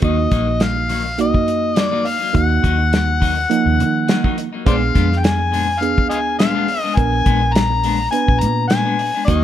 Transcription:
0.02 D#2 D#3 F#3 A#3 D#4 F#4 D#5, kick, closed hi-hat
0.18 muted clean electric guitar stroke
0.31 A#1 D#3 F#3 A#3 D#4, kick, snare, closed hi-hat
0.47 muted clean electric guitar stroke
0.60 F5, muted clean electric guitar stroke, snare, closed hi-hat
0.76 muted clean electric guitar stroke
0.89 D#3 F#3 A#3 D#4, open hi-hat
1.05 muted clean electric guitar stroke
1.18 A#3 D#4 F#4 D#5, closed hi-hat
1.34 F#2, muted clean electric guitar stroke, kick
1.47 muted clean electric guitar stroke, closed hi-hat
1.76 D#3 F#3 A#3 D#4 D5, snare, closed hi-hat
1.92 D#3 F#3 A#3 D#4
2.05 F5, muted clean electric guitar stroke, open hi-hat
2.20 F#3 A#3 D#4
2.33 D#2 A#3 D#4 F#4 F#5, kick, closed hi-hat
2.49 muted clean electric guitar stroke
2.63 D#2 D#3 F#3 A#3 D#4, kick, closed hi-hat
2.79 muted clean electric guitar stroke
2.92 muted clean electric guitar stroke, snare, closed hi-hat
3.08 muted clean electric guitar stroke
3.20 D#3 F#3 A#3 D#4, kick, open hi-hat
3.37 muted clean electric guitar stroke
3.50 F3 A#3 D#4, closed hi-hat
3.66 D#2, muted clean electric guitar stroke
3.79 D#3, muted clean electric guitar stroke, closed hi-hat
4.08 D#3 F#3 A#3 D#4, snare, closed hi-hat
4.24 D#3 F#3 A#3 D#4, kick
4.38 muted clean electric guitar stroke, closed hi-hat
4.53 F#3 A#3 D#4
4.66 A#1 A#2 G#3 B3 D4 G#4 C5 D5 F5, kick, closed hi-hat
4.82 muted clean electric guitar stroke
4.94 F2 A#2 G#3 B3 D4, kick, snare, closed hi-hat
5.10 muted clean electric guitar stroke, snare
5.18 G5
5.23 G#5, muted clean electric guitar stroke, snare, closed hi-hat
5.39 muted clean electric guitar stroke
5.52 A#2 G#3 B3 D4, open hi-hat
5.68 muted clean electric guitar stroke
5.81 B3 D4 G#4 F5, closed hi-hat
5.97 D2, muted clean electric guitar stroke, kick
6.10 D#5 F5 G#5, muted clean electric guitar stroke, closed hi-hat
6.38 A#2 G#3 B3 D4 F5, snare, closed hi-hat
6.55 A#2 G#3 B3 D4
6.68 muted clean electric guitar stroke, open hi-hat
6.81 B3 D4 D#5
6.86 G#3
6.95 A#1 B3 D4 A#4 G#5, kick, closed hi-hat
7.13 muted clean electric guitar stroke
7.26 A#1 A#2 G#3 B3 D4, kick, closed hi-hat
7.42 muted clean electric guitar stroke
7.53 A#5, muted clean electric guitar stroke, snare, closed hi-hat
7.70 muted clean electric guitar stroke
7.83 A#2 G#3 B3 D4, open hi-hat
7.99 muted clean electric guitar stroke
8.11 B3 D4 B4 G#5, closed hi-hat
8.28 A#1, muted clean electric guitar stroke, kick
8.40 A#2 A#5, muted clean electric guitar stroke, closed hi-hat
8.68 A#2 G#3 B3 G#5, snare, closed hi-hat
8.72 D4
8.85 A#2 G#3 B3 D4
8.99 muted clean electric guitar stroke, open hi-hat
9.15 G#3 B3 D4
9.25 D#2 D#3 F#3 A#3 D#4 F#4 D#5, kick, closed hi-hat
9.29 D#4

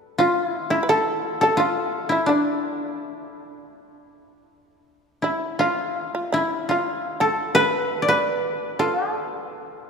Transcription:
Already playing: A4
0.18 F4
0.47 E4
0.70 E4
0.83 B4
0.89 A4
1.41 A4
1.57 F4
2.09 E4
2.26 D4
5.22 E4
5.59 F4
6.00 E4
6.15 F4
6.32 E4
6.69 F4
7.20 A4
7.55 B4
7.88 A4
8.02 D5
8.08 B4
8.79 F4 A4
9.11 A4

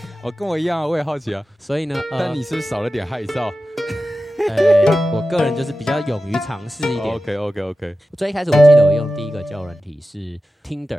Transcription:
Already playing: A2
0.01 A#4
0.14 A4
1.94 A#4
2.53 A4
3.29 A4
3.77 A#4
4.57 D5
4.86 E3
4.92 E5
5.38 A#3
5.87 E4
6.34 F4
6.83 A#4
8.52 D3 D5

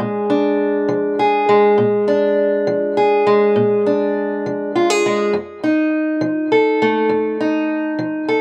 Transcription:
Already playing: G#3 D4 G#4
0.00 A#2
0.30 D4
0.89 F3
1.19 G#4
1.49 G#3
1.78 A#2
2.08 D4
2.67 F3
2.97 G#4
3.27 G#3
3.56 A#2
3.86 D4
4.46 F3
4.76 F4
4.90 G#4
5.06 G#3
5.33 F2
5.64 D#4
6.21 F3
6.52 A4
6.82 A3
7.09 F2
7.40 D#4
7.99 F3
8.29 A4

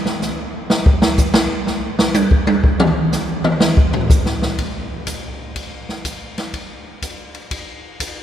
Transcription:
0.06 snare
0.22 snare, hi-hat pedal
0.70 snare
0.86 kick
1.02 snare
1.18 kick, hi-hat pedal
1.34 snare
1.67 snare
1.99 snare
2.14 hi-hat pedal, high tom
2.31 kick
2.47 high tom
2.64 kick
2.80 mid tom
3.12 snare, hi-hat pedal
3.44 mid tom
3.60 snare
3.77 kick
3.93 floor tom
4.10 kick, hi-hat pedal
4.26 snare
4.42 snare
4.58 kick, ride
5.07 kick, hi-hat pedal, ride
5.56 kick, ride
5.89 snare
6.05 kick, hi-hat pedal, ride
6.38 snare, ride
6.53 kick, ride
7.02 kick, hi-hat pedal, ride
7.34 ride
7.51 kick, ride
8.00 kick, hi-hat pedal, ride

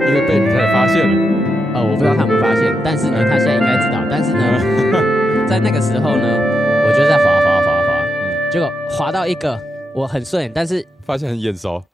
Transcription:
Already playing: E3 A#3 D4 G4
0.01 C5
0.15 C#5
0.30 A2 G3 C#4 E4
0.46 D5
0.59 E5
0.72 G3 C#4 E4
0.88 E3
1.03 G3 C#4 E4
1.30 A3 C4 F4
1.45 D3
1.87 A3 C4 F4
2.03 A2 G4
2.18 A3 C4 F4
2.28 A4
2.43 A#4
2.61 D3 A3 C4 F4
3.02 A3 C4 F4
3.18 A2 C5
3.33 A3 C4 F4
3.47 D5
3.59 A3 C4 F4 F5
3.76 D3 A3 C4 F4
4.18 A3 C4 F4
4.33 A2 F4
4.49 A3 C4 F4
4.62 G4
4.91 D3 A3 C4 F4 A4
5.33 A3 C4 F4
5.48 A2
5.64 A3 C4 F4
6.03 D3
6.08 A3 D5
6.13 C4
6.17 F4

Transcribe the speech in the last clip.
因为被你太太发现了。呃，我不知道他有没有发现，但是呢，他现在应该知道。但是呢，在那个时候呢，我就在滑滑滑滑，嗯，结果滑到一个我很顺，但是发现很眼熟。